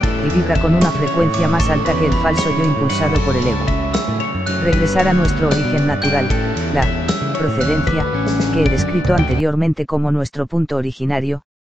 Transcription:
<<
  \new Staff \with { instrumentName = "Glockenspiel" } { \time 6/8 \key a \mixolydian \tempo 4. = 76 r4. cis'''4 d'''8 | cis'''4 b''8 cis'''4 r8 | r4. e'''4 fis'''8 | r4. fis'''4 g'''8 |
r4. e'''4 fis'''8 | d'''2 r4 | }
  \new Staff \with { instrumentName = "Clean electric guitar" } { \time 6/8 \key a \mixolydian a'4 e''4 cis''4 | a'8 b'4 cis''4 fis''8 | a'4 e''4 cis''4 | b'8 cis''4 d''4 g''8 |
a'4 e''4 cis''4 | b'8 cis'4 d''4 g''8 | }
  \new Staff \with { instrumentName = "Overdriven electric guitar" } { \time 6/8 \key a \mixolydian <e g cis' e'>8 <e g cis' e'>8 <e g cis' e'>8 <e g cis' e'>8 r8 <e g cis' e'>8 | <e g cis' e'>8 <e g cis' e'>8 <e g cis' e'>8 <e g cis' e'>8 r8 <e g cis' e'>8 | <cis fis a cis'>8 <cis fis a cis'>8 <cis fis a cis'>8 <cis fis a cis'>8 r8 <cis fis a cis'>8 | <d g b d'>8 <d g b d'>8 <d g b d'>8 <d g b d'>8 r8 <d g b d'>8 |
<e g cis' e'>8 <e g cis' e'>8 <e g cis' e'>8 <e g cis' e'>8 r8 <e g cis' e'>8 | <d a d' fis'>8 <d a d' fis'>8 <d a d' fis'>8 <d a d' fis'>8 r8 <d a d' fis'>8 | }
  \new Staff \with { instrumentName = "Picked electric bass" } { \clef bass \time 6/8 \key a \mixolydian a,8 e,4~ e,16 cis16 r16 a,16 a,8 | a,8 e,4~ e,16 cis16 r16 a,16 g,8 | fis,8 cis,4~ cis,16 a,16 r16 fis,16 fis,8 | g,8 d,4~ d,16 b,16 r16 g,16 g,8 |
a,8 e,4~ e,16 cis16 r16 a,16 ees,8 | d,8 a,,4~ a,,16 fis,16 r16 d,16 d,8 | }
  \new DrumStaff \with { instrumentName = "Drums" } \drummode { \time 6/8 <bd cymr>8 cymr8 <bd cymr>8 <cymr sn>8 cymr8 cymr8 | <bd cymr>8 cymr8 <bd cymr>8 <cymr sn>8 cymr8 cymr8 | <cymc bd>8 cymr8 <bd cymr>8 <cymr sn>8 cymr8 cymr8 | <bd cymr>8 cymr8 <bd cymr>8 <cymr sn>8 cymr8 cymr8 |
<bd cymr>8 cymr8 <bd cymr>8 <cymr sn>8 cymr8 cymr8 | <bd tommh>16 bd8 sn16 sn8 bd16 toml8 tomfh16 tomfh16 tomfh16 | }
>>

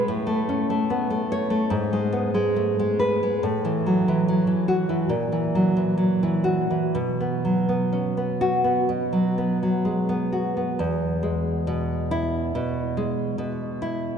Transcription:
\new Staff \with { instrumentName = "Nylon-string guitar" } { \clef bass \time 4/4 \key e \major \tempo 4 = 69 << { r4. cis''8 r4. b'8 | r4. fis'8 r4. fis'8 | r4. fis'8 r2 | r4. e'4 r4. | } \\ { a,16 a16 cis'16 a16 b16 a8 a16 gis,16 gis16 b16 gis16 a16 gis8 gis16 | a,16 e16 fis16 e16 fis16 e8 e16 ais,16 e16 fis16 e16 fis16 e8 e16 | b,16 b16 fis16 b16 cis'16 b8 b16 b,16 fis16 b16 fis16 gis16 b16 fis'16 b16 | e,8 gis8 b,4 b,8 gis8 b,8 e'8 | } >> }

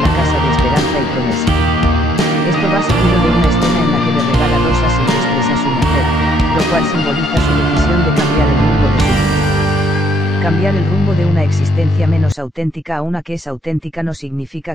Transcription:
<<
  \new Staff \with { instrumentName = "Lead electric guitar" } { \time 4/4 \key g \minor \tempo 4 = 80 bes'4 r2 r8 ees''8 | d''2 c''4 bes'4 | bes'4 ees''8 f''4. r4 | g''1 | }
  \new Staff \with { instrumentName = "Clean electric guitar" } { \time 4/4 \key g \minor <ees bes g'>8 <bes g'>4. <ees bes g'>4 <ees bes g'>8 <bes d' g'>8 | <bes, f bes d' f'>8 <bes d' f'>4. <bes, f bes d' f'>4 <f bes d' f'>8 <bes d' f'>8 | <ees bes g'>8 <bes g'>4. <d a d' f'>4 <d a d' f'>8 <a d' f'>8 | <g, d g bes d' g'>1 | }
  \new Staff \with { instrumentName = "Clean electric guitar" } { \time 4/4 \key g \minor ees8 ees8 bes4 g'4 bes8 ees8 | f8 f8 bes8 d'8 f'8 d'8 bes8 f8 | bes8 bes8 bes4 f8 a8 f8 f8 | <bes d' g'>1 | }
  \new Staff \with { instrumentName = "Distorted electric guitar" } { \time 4/4 \key g \minor <ees bes ees'>8 <bes ees'>8 <ees bes ees'>8 <bes ees'>8 <ees bes ees'>8 <bes ees'>8 <ees bes ees'>8 <bes ees'>8 | <bes, f bes>8 <f bes>8 <bes, f bes>8 <f bes>8 <bes, f bes>8 <f bes>8 <bes, f bes>8 <f bes>8 | <ees bes ees'>8 <bes ees'>8 <ees bes ees'>8 <bes ees'>8 <d a d'>8 <a d'>8 <d a d'>8 <a d'>8 | <g, d g>1 | }
  \new Staff \with { instrumentName = "Picked electric bass" } { \clef bass \time 4/4 \key g \minor ees,2 ees,8 ees,8 r4 | bes,,2 bes,,8 bes,,8 r4 | ees,2 d,8 d,8 r16 c,16 a,,16 g,,16 | g,,1 | }
  \new DrumStaff \with { instrumentName = "Drums" } \drummode { \time 4/4 <hho bd>8. bd16 <hho sn>8. sn16 <hho bd>8 bd8 <hho sn>4 | <hho bd>8. bd16 <hho sn>8. sn16 <hho bd>4 <hho sn>4 | <hho bd>8. bd16 <hho sn>4 <hho bd>8 bd8 <hho sn>4 | <hho bd tomfh>4 r4 r4 r4 | }
>>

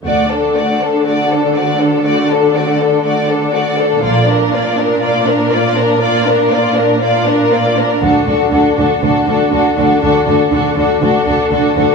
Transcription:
<<
  \new Staff \with { instrumentName = "Violin section" } { \time 4/4 \key d \major \tempo 4 = 120 d''8 a'8 d''8 a'8 d''8 a'8 d''8 a'8 | d''8 a'8 d''8 a'8 d''8 a'8 d''8 a'8 | d''8 bes'8 d''8 bes'8 d''8 bes'8 d''8 bes'8 | d''8 bes'8 d''8 bes'8 d''8 bes'8 d''8 bes'8 |
a'8 a'8 a'8 a'8 a'8 a'8 a'8 a'8 | a'8 a'8 a'8 a'8 a'8 a'8 a'8 a'8 | }
  \new Staff \with { instrumentName = "Violin section" } { \time 4/4 \key d \major fis'8 a'8 fis'8 a'8 fis'8 a'8 fis'8 a'8 | fis'8 a'8 fis'8 a'8 fis'8 a'8 fis'8 a'8 | f'8 d'8 f'8 d'8 f'8 d'8 f'8 d'8 | f'8 d'8 f'8 d'8 f'8 d'8 f'8 d'8 |
fis'8 fis'8 fis'8 fis'8 fis'8 fis'8 fis'8 fis'8 | fis'8 fis'8 fis'8 fis'8 fis'8 fis'8 fis'8 fis'8 | }
  \new Staff \with { instrumentName = "Viola section" } { \time 4/4 \key d \major a8 d'8 a8 d'8 a8 d'8 a8 d'8 | a8 d'8 a8 d'8 a8 d'8 a8 d'8 | bes8 d'8 bes8 d'8 bes8 d'8 bes8 d'8 | bes8 d'8 bes8 d'8 bes8 d'8 bes8 d'8 |
d'8 d'8 d'8 d'8 d'8 d'8 d'8 d'8 | d'8 d'8 d'8 d'8 d'8 d'8 d'8 d'8 | }
  \new Staff \with { instrumentName = "Cello section" } { \clef bass \time 4/4 \key d \major d1~ | d1 | bes,1~ | bes,2.~ bes,8 r8 |
d8 d8 d8 d8 d8 d8 d8 d8 | d8 d8 d8 d8 d8 d8 d8 d8 | }
  \new Staff \with { instrumentName = "Double bass section" } { \clef bass \time 4/4 \key d \major d,4 r2. | r1 | bes,,4 r2. | r1 |
d,8 d,8 d,8 d,8 d,8 d,8 d,8 d,8 | d,8 d,8 d,8 d,8 d,8 d,8 d,8 d,8 | }
>>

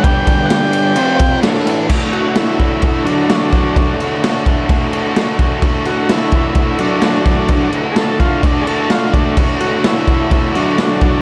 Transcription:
<<
  \new Staff \with { instrumentName = "Transistor combo organ" } { \time 4/4 \key d \major \tempo 4 = 128 <d' g' d''>2 <c' f' c''>4 <d' fis' a'>4 | <d' fis' a'>1~ | <d' fis' a'>1 | <d' fis' a'>1~ |
<d' fis' a'>1 | <d' fis' a'>1 | }
  \new Staff \with { instrumentName = "Transistor combo organ" } { \time 4/4 \key d \major g''4 <fis'' g''>2 r4 | r8 fis'8 e'4 e'8 <fis d'>4.~ | <fis d'>8 r2. r8 | r8 fis'8 e'4 e'8 <fis d'>4.~ |
<fis d'>8 r8 <gis' a'>8 f'8 d'8 <gis' a'>8 f'8 d'8 | r8 fis'8 e'4 e'8 <fis d'>4. | }
  \new Staff \with { instrumentName = "Overdriven electric guitar" } { \clef bass \time 4/4 \key d \major <g, d g>2 <f, c f>4 <d, a, d>8 <a, e a>8 | <d, a, d a fis'>8 <d a fis'>8 <a, d a fis'>8 <d, a, d a fis'>8 <a, d a fis'>8 <d, a, d a fis'>8 <a, d a fis'>8 <d a fis'>8 | <d, a, d a fis'>8 <d a fis'>8 <a, d a fis'>8 <d, a, d a fis'>8 <a, d a fis'>8 <d, a, d a fis'>8 <a, d a fis'>8 <d a fis'>8 | <d, a, d a fis'>8 <d a fis'>8 <a, d a fis'>8 <d, a, d a fis'>8 <a, d a fis'>8 <d, a, d a fis'>8 <a, d a fis'>8 <d a fis'>8 |
<d, a, d a fis'>8 <d a fis'>8 <a, d a fis'>8 <d, a, d a fis'>8 <a, d a fis'>8 <d, a, d a fis'>8 <a, d a fis'>8 <d a fis'>8 | <d, a, d a fis'>8 <d a fis'>8 <a, d a fis'>8 <d, a, d a fis'>8 <a, d a fis'>8 <d, a, d a fis'>8 <a, d a fis'>8 <d a fis'>8 | }
  \new DrumStaff \with { instrumentName = "Drums" } \drummode { \time 4/4 <bd cymr>8 <bd cymr>8 <cymr sn>8 cymr8 cymr8 <bd cymr>8 <cymr sn>16 sn16 cymr8 | <cymc bd>8 cymc8 <cymc sn>8 <cymc bd>8 <cymc bd>8 cymc8 <cymc sn>8 <cymc bd>8 | <cymc bd>8 cymc8 <cymc sn>8 <cymc bd>8 <cymc bd>8 cymc8 <cymc sn>8 <cymc bd>8 | <cymc bd>8 cymc8 <cymc sn>8 <cymc bd>8 <cymc bd>8 cymc8 <cymc sn>8 <cymc bd>8 |
<cymc bd>8 cymc8 <cymc sn>8 <cymc bd>8 <cymc bd>8 cymc8 <cymc sn>8 <cymc bd>8 | <cymc bd>8 cymc8 <cymc sn>8 <cymc bd>8 <cymc bd>8 cymc8 <cymc sn>8 <cymc bd>8 | }
>>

